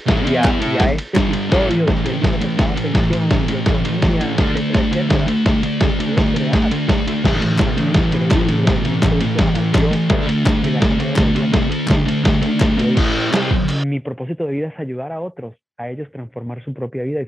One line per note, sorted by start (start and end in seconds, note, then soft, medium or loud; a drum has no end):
0.07 0.25 A2 medium
0.07 0.25 E3 loud
0.07 0.27 A3 loud
0.07 kick loud
0.07 snare loud
0.07 ride loud
0.25 0.61 E3 loud
0.25 0.60 B3 medium
0.25 0.60 E4 loud
0.25 ride medium
0.44 kick loud
0.44 snare loud
0.44 clap medium
0.44 ride loud
0.60 0.79 A3 medium
0.60 0.79 E4 loud
0.60 0.80 A4 loud
0.60 ride medium
0.80 kick loud
0.80 snare loud
0.80 ride loud
0.98 ride medium
1.14 1.50 G2 loud
1.14 1.50 D3 loud
1.14 1.51 G3 loud
1.14 kick loud
1.14 snare loud
1.14 clap medium
1.14 ride loud
1.33 ride medium
1.50 1.67 A2 medium
1.50 1.68 E3 medium
1.50 1.69 A3 medium
1.50 kick loud
1.50 snare loud
1.50 ride loud
1.68 1.85 A2 medium
1.68 1.85 E3 medium
1.68 ride medium
1.87 2.03 A2 medium
1.87 2.04 E3 medium
1.87 kick loud
1.87 snare loud
1.87 ride medium
2.05 2.21 A2 medium
2.05 2.21 E3 medium
2.05 ride medium
2.22 2.39 A2 medium
2.22 2.39 E3 medium
2.22 kick loud
2.22 snare loud
2.22 ride loud
2.41 2.56 A2 medium
2.41 2.57 E3 medium
2.41 ride medium
2.58 2.74 A2 medium
2.58 2.75 E3 medium
2.58 kick loud
2.58 snare loud
2.58 ride loud
2.76 2.93 A2 medium
2.76 2.93 E3 medium
2.76 ride medium
2.94 3.11 A2 medium
2.94 3.11 E3 medium
2.94 kick loud
2.94 snare loud
2.94 ride loud
3.13 3.29 A2 medium
3.13 3.29 E3 medium
3.13 ride medium
3.30 3.47 A2 medium
3.30 3.47 E3 medium
3.30 kick loud
3.30 snare loud
3.30 ride loud
3.48 3.65 A2 medium
3.48 3.65 E3 medium
3.48 ride medium
3.66 3.83 A2 medium
3.66 3.83 E3 medium
3.66 kick loud
3.66 snare loud
3.66 ride loud
3.85 4.01 A2 medium
3.85 4.01 E3 medium
3.85 ride medium
4.02 4.19 A2 medium
4.02 4.19 E3 medium
4.02 kick loud
4.02 snare loud
4.02 ride loud
4.21 4.37 A2 medium
4.21 4.37 E3 medium
4.21 ride medium
4.38 4.55 D3 loud
4.38 4.55 A3 loud
4.38 4.56 D4 loud
4.38 kick loud
4.38 snare loud
4.38 ride loud
4.56 4.72 D3 medium
4.56 4.72 A3 medium
4.56 ride medium
4.73 4.90 D3 medium
4.73 4.90 A3 medium
4.73 kick loud
4.73 snare loud
4.73 ride medium
4.91 5.08 D3 medium
4.91 5.08 A3 medium
4.91 ride medium
5.09 5.25 D3 medium
5.09 5.26 A3 medium
5.09 kick loud
5.09 snare loud
5.09 ride loud
5.27 5.43 D3 medium
5.27 5.44 A3 medium
5.27 ride medium
5.45 5.62 D3 medium
5.45 5.62 A3 medium
5.45 kick loud
5.45 snare loud
5.45 ride loud
5.63 5.79 D3 medium
5.63 5.80 A3 medium
5.63 ride medium
5.81 5.98 D3 medium
5.81 5.98 A3 medium
5.81 kick loud
5.81 snare loud
5.81 ride loud
6.00 6.16 D3 medium
6.00 6.16 A3 medium
6.00 ride medium
6.17 6.34 D3 medium
6.17 6.34 A3 medium
6.17 kick loud
6.17 snare loud
6.17 ride loud
6.36 6.52 D3 medium
6.36 6.52 A3 medium
6.36 ride medium
6.53 6.69 D3 medium
6.53 6.69 A3 loud
6.53 kick loud
6.53 snare loud
6.53 ride loud
6.71 6.87 D3 medium
6.71 6.87 A3 medium
6.71 ride medium
6.88 7.04 D3 medium
6.88 7.05 A3 medium
6.88 kick loud
6.88 snare loud
6.88 ride loud
7.07 7.23 D3 medium
7.07 7.23 A3 medium
7.07 ride medium
7.24 7.40 A2 medium
7.24 7.41 E3 medium
7.24 7.42 A3 medium
7.24 kick loud
7.24 snare loud
7.24 crash loud
7.41 7.58 A2 medium
7.41 7.58 E3 medium
7.41 ride medium
7.58 7.76 A2 medium
7.58 7.76 E3 medium
7.58 kick loud
7.58 snare loud
7.58 clap loud
7.58 ride medium
7.77 7.94 A2 medium
7.77 7.94 E3 medium
7.77 ride medium
7.94 8.12 A2 medium
7.94 8.12 E3 medium
7.94 kick loud
7.94 snare loud
7.94 ride loud
8.12 8.30 A2 medium
8.12 8.30 E3 medium
8.12 ride medium
8.31 8.48 A2 medium
8.31 8.48 E3 loud
8.31 kick loud
8.31 snare loud
8.31 clap medium
8.31 ride loud
8.48 8.65 A2 medium
8.48 8.65 E3 medium
8.48 ride medium
8.67 8.83 A2 medium
8.67 8.83 E3 medium
8.67 kick loud
8.67 snare loud
8.67 ride loud
8.85 9.01 A2 medium
8.85 9.02 E3 medium
8.85 ride medium
9.02 9.19 A2 medium
9.02 9.19 E3 medium
9.02 kick loud
9.02 snare loud
9.02 clap loud
9.02 ride medium
9.21 9.37 A2 medium
9.21 9.37 E3 medium
9.21 ride medium
9.38 9.55 A2 medium
9.38 9.55 E3 medium
9.38 kick loud
9.38 snare loud
9.38 ride loud
9.55 9.73 A2 medium
9.55 9.73 E3 medium
9.55 ride medium
9.74 9.90 A2 medium
9.74 9.90 E3 loud
9.74 kick loud
9.74 snare loud
9.74 clap loud
9.74 ride loud
9.91 10.08 A2 medium
9.91 10.08 E3 medium
9.91 ride medium
10.09 10.26 D3 medium
10.09 10.26 A3 loud
10.09 10.28 D4 loud
10.09 kick loud
10.09 snare loud
10.09 ride loud
10.28 10.44 D3 medium
10.28 10.44 A3 medium
10.28 ride medium
10.45 10.62 D3 medium
10.45 10.62 A3 medium
10.45 kick loud
10.45 snare loud
10.45 clap loud
10.45 ride medium
10.63 10.79 D3 medium
10.63 10.79 A3 medium
10.63 ride medium
10.80 10.97 D3 medium
10.80 10.97 A3 medium
10.80 kick loud
10.80 snare loud
10.80 ride loud
10.99 11.15 D3 medium
10.99 11.15 A3 medium
10.99 ride medium
11.16 11.33 D3 medium
11.16 11.33 A3 loud
11.16 kick loud
11.16 snare loud
11.16 clap loud
11.16 ride loud
11.35 11.51 D3 medium
11.35 11.51 A3 medium
11.35 ride medium
11.52 11.68 D3 medium
11.52 11.69 A3 loud
11.52 kick loud
11.52 snare loud
11.52 ride loud
11.69 11.86 D3 medium
11.69 11.86 A3 medium
11.69 ride medium
11.87 12.04 D3 medium
11.87 12.04 A3 medium
11.87 kick loud
11.87 snare loud
11.87 clap loud
11.87 ride medium
12.06 12.22 D3 medium
12.06 12.23 A3 medium
12.06 ride medium
12.24 12.40 D3 medium
12.24 12.40 A3 loud
12.24 kick loud
12.24 snare loud
12.24 ride loud
12.41 12.58 D3 medium
12.41 12.58 A3 medium
12.41 ride medium
12.60 12.76 D3 medium
12.60 12.76 A3 loud
12.60 kick loud
12.60 snare loud
12.60 clap medium
12.60 ride loud
12.77 12.94 D3 medium
12.77 12.94 A3 medium
12.77 ride medium
12.95 13.31 A2 medium
12.95 13.31 E3 medium
12.95 13.31 A3 loud
12.95 kick loud
12.95 crash loud
12.95 crash medium
13.32 13.49 C3 loud
13.32 13.49 G3 medium
13.32 13.50 C4 loud
13.32 snare loud
13.32 clap loud
13.32 crash medium
13.51 kick medium
13.69 clap medium
13.69 crash medium